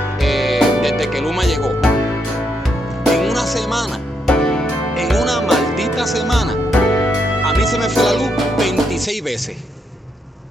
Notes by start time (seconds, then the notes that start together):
Already playing: G1 G2 B3 D4 F#4 G4 A4 B4
0.20 A1 F#4 B4 D5, kick, ride
0.60 G3 A#3 D4 F#4 A4, snare, ride, tambourine
0.67 B3
1.03 B4, ride
1.43 G#1 A4, kick, ride, tambourine
1.83 A1 A2 A3 C#4 E4 G4 A4, kick, ride, tambourine
2.25 B4, snare, ride, tambourine
2.65 B1 C#5, kick, ride
3.06 A3 C#4 E4 G4 B4 C#5, snare, ride, tambourine
3.47 ride
3.87 C#2, ride, tambourine
4.28 D2 D3 E3 C4 D4 E4 F#4 A4 F#5, kick, ride, tambourine
4.69 C5, ride, tambourine
5.10 E2 D5, kick, ride
5.50 C4 D4 E4 F#4 A4 C5, snare, ride, tambourine
5.91 B4, ride
6.32 F#1 A4, kick, ride, tambourine
6.72 G1 G2 G3 B3 D4 F#4 G4 G#4 A4 B4 E5, kick, ride, tambourine
6.81 A4
7.14 ride, tambourine
7.55 A1, kick, ride
7.95 G3 B3 D4 F#4 B4 D5, snare, tambourine
8.38 snare
8.58 snare
8.77 F#1, snare, tambourine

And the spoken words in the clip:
eh, desde que Luma llegó. En una semana, en una maldita semana, a mí se me fue la luz 26 veces.